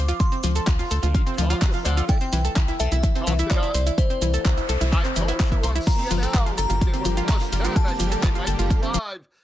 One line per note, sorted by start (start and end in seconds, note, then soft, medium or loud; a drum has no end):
0.00 0.13 D2 loud
0.00 0.15 D6 medium
0.08 0.15 F4 medium
0.08 closed hi-hat soft
0.08 shaker soft
0.20 0.27 F4 medium
0.20 2.00 C6 medium
0.20 kick loud
0.20 closed hi-hat medium
0.20 shaker soft
0.32 0.36 C4 medium
0.32 closed hi-hat soft
0.32 shaker soft
0.43 0.60 D2 loud
0.43 0.48 F3 loud
0.43 open hi-hat loud
0.43 shaker medium
0.56 0.62 A4 medium
0.56 closed hi-hat soft
0.56 shaker soft
0.67 0.84 D2 medium
0.67 0.78 F4 medium
0.67 kick loud
0.67 clap loud
0.67 closed hi-hat medium
0.67 shaker soft
0.79 0.83 F4 medium
0.79 closed hi-hat soft
0.79 shaker soft
0.91 0.99 D2 medium
0.91 0.98 A4 medium
0.91 open hi-hat loud
0.91 shaker medium
1.03 1.19 D2 medium
1.03 1.09 F4 medium
1.03 closed hi-hat soft
1.03 shaker soft
1.14 1.25 F4 medium
1.14 kick loud
1.14 closed hi-hat medium
1.14 shaker soft
1.26 1.30 C4 medium
1.26 closed hi-hat soft
1.26 shaker soft
1.38 1.55 D2 medium
1.38 1.42 F3 loud
1.38 open hi-hat loud
1.38 shaker medium
1.50 1.60 F4 loud
1.50 open hi-hat medium
1.50 shaker soft
1.62 1.72 F4 medium
1.62 kick loud
1.62 clap loud
1.62 closed hi-hat medium
1.62 shaker soft
1.74 1.78 F4 medium
1.74 closed hi-hat soft
1.74 shaker soft
1.85 2.02 D2 loud
1.85 1.92 C5 medium
1.85 open hi-hat loud
1.85 shaker medium
1.97 2.04 F4 medium
1.97 closed hi-hat soft
1.97 shaker soft
2.09 2.16 E4 medium
2.09 2.71 G5 loud
2.09 kick loud
2.09 closed hi-hat loud
2.09 shaker soft
2.21 2.25 C4 medium
2.21 closed hi-hat soft
2.21 shaker soft
2.33 2.49 C2 loud
2.33 2.37 E3 loud
2.33 open hi-hat loud
2.33 shaker medium
2.45 2.51 A4 medium
2.45 closed hi-hat soft
2.45 shaker soft
2.56 2.72 C2 medium
2.56 2.67 E4 medium
2.56 kick loud
2.56 clap loud
2.56 closed hi-hat medium
2.56 shaker soft
2.68 2.72 E4 medium
2.68 closed hi-hat soft
2.68 shaker soft
2.80 2.88 C2 medium
2.80 2.87 A4 medium
2.80 3.41 E5 medium
2.80 open hi-hat loud
2.80 shaker medium
2.92 3.08 C2 medium
2.92 2.99 E4 medium
2.92 closed hi-hat soft
2.92 shaker soft
3.03 3.14 E4 medium
3.03 kick loud
3.03 closed hi-hat loud
3.03 shaker soft
3.15 3.19 C4 medium
3.15 open hi-hat medium
3.15 shaker soft
3.27 3.43 C2 medium
3.27 3.31 E3 loud
3.27 open hi-hat loud
3.27 shaker medium
3.39 3.49 E4 loud
3.39 closed hi-hat soft
3.39 shaker soft
3.51 3.61 E4 medium
3.51 3.93 D5 medium
3.51 kick loud
3.51 clap loud
3.51 closed hi-hat medium
3.51 shaker soft
3.63 3.67 E4 medium
3.63 closed hi-hat soft
3.63 shaker soft
3.74 3.91 C2 loud
3.74 3.81 C5 medium
3.74 open hi-hat loud
3.74 shaker medium
3.87 3.93 E4 medium
3.87 closed hi-hat soft
3.87 shaker soft
3.98 4.05 E4 medium
3.98 5.78 C5 medium
3.98 kick loud
3.98 closed hi-hat loud
3.98 noise sweep medium
3.98 shaker soft
4.10 4.14 C4 medium
4.10 closed hi-hat soft
4.10 shaker soft
4.22 4.38 C2 loud
4.22 4.26 E3 loud
4.22 open hi-hat loud
4.22 shaker medium
4.34 4.40 A4 medium
4.34 closed hi-hat soft
4.34 shaker soft
4.45 4.61 C2 medium
4.45 4.56 E4 medium
4.45 kick loud
4.45 clap loud
4.45 closed hi-hat loud
4.45 shaker soft
4.57 4.61 E4 medium
4.57 closed hi-hat soft
4.57 shaker soft
4.69 4.77 C2 loud
4.69 4.76 A4 medium
4.69 open hi-hat loud
4.69 shaker medium
4.81 4.97 C2 medium
4.81 4.88 E4 medium
4.81 closed hi-hat soft
4.81 shaker soft
4.92 5.03 E4 medium
4.92 kick loud
4.92 closed hi-hat loud
4.92 shaker soft
5.05 5.09 C4 medium
5.05 clap soft
5.05 closed hi-hat soft
5.05 shaker soft
5.16 5.32 G1 medium
5.16 5.20 E3 loud
5.16 open hi-hat loud
5.16 shaker medium
5.28 5.38 E4 loud
5.28 open hi-hat medium
5.28 shaker soft
5.40 5.50 E4 medium
5.40 kick loud
5.40 clap loud
5.40 closed hi-hat loud
5.40 shaker soft
5.52 5.56 E4 medium
5.52 kick medium
5.52 closed hi-hat soft
5.52 shaker soft
5.63 5.80 C2 medium
5.63 5.70 C5 medium
5.63 open hi-hat loud
5.63 shaker medium
5.75 5.82 E4 medium
5.75 closed hi-hat soft
5.75 shaker soft
5.87 8.99 D3 medium
5.87 8.99 G3 medium
5.87 8.99 A#3 medium
5.87 5.94 F4 medium
5.87 8.99 G4 medium
5.87 6.48 A#5 loud
5.87 kick loud
5.87 closed hi-hat loud
5.87 crash medium
5.87 shaker soft
5.99 6.03 C4 medium
5.99 closed hi-hat soft
5.99 shaker soft
6.11 6.27 G1 loud
6.11 6.15 F3 loud
6.11 open hi-hat loud
6.11 shaker medium
6.23 6.29 A4 medium
6.23 closed hi-hat soft
6.23 shaker soft
6.34 6.50 G1 medium
6.34 6.45 F4 medium
6.34 kick loud
6.34 clap loud
6.34 closed hi-hat loud
6.34 shaker soft
6.46 6.50 F4 medium
6.46 closed hi-hat soft
6.46 shaker soft
6.58 6.66 G1 medium
6.58 6.65 A4 medium
6.58 7.19 A#5 medium
6.58 open hi-hat loud
6.58 shaker medium
6.70 6.86 G1 medium
6.70 6.76 F4 medium
6.70 closed hi-hat soft
6.70 shaker soft
6.81 6.92 F4 medium
6.81 kick loud
6.81 closed hi-hat loud
6.81 shaker soft
6.94 6.97 C4 medium
6.94 open hi-hat medium
6.94 shaker soft
7.05 7.21 G1 medium
7.05 7.09 F3 loud
7.05 open hi-hat loud
7.05 shaker medium
7.17 7.27 F4 loud
7.17 closed hi-hat soft
7.17 shaker soft
7.29 7.39 F4 medium
7.29 7.71 A#5 medium
7.29 kick loud
7.29 clap loud
7.29 closed hi-hat medium
7.29 shaker soft
7.41 7.45 F4 medium
7.41 closed hi-hat soft
7.41 shaker soft
7.52 7.69 G1 loud
7.52 7.59 F4 medium
7.52 open hi-hat loud
7.52 shaker medium
7.64 7.71 F4 medium
7.64 closed hi-hat soft
7.64 shaker soft
7.76 7.83 F4 medium
7.76 8.99 A5 medium
7.76 kick loud
7.76 closed hi-hat loud
7.76 shaker soft
7.88 7.92 C4 medium
7.88 closed hi-hat soft
7.88 shaker soft
8.00 8.16 G1 loud
8.00 8.04 F3 loud
8.00 open hi-hat loud
8.00 shaker medium
8.12 8.18 A4 medium
8.12 closed hi-hat soft
8.12 shaker soft
8.23 8.39 G1 medium
8.23 8.34 F4 medium
8.23 kick loud
8.23 clap loud
8.23 closed hi-hat medium
8.23 shaker soft
8.35 8.39 F4 medium
8.35 closed hi-hat soft
8.35 shaker soft
8.47 8.55 G1 loud
8.47 8.54 A4 medium
8.47 open hi-hat loud
8.47 shaker medium
8.59 8.75 G1 medium
8.59 8.66 F4 medium
8.59 closed hi-hat soft
8.59 shaker soft
8.70 8.81 F4 medium
8.70 kick loud
8.70 closed hi-hat medium
8.70 shaker soft
8.82 8.86 C4 medium
8.82 closed hi-hat soft
8.82 shaker soft
8.94 8.99 G1 medium
8.94 8.98 F3 loud
8.94 open hi-hat loud
8.94 shaker medium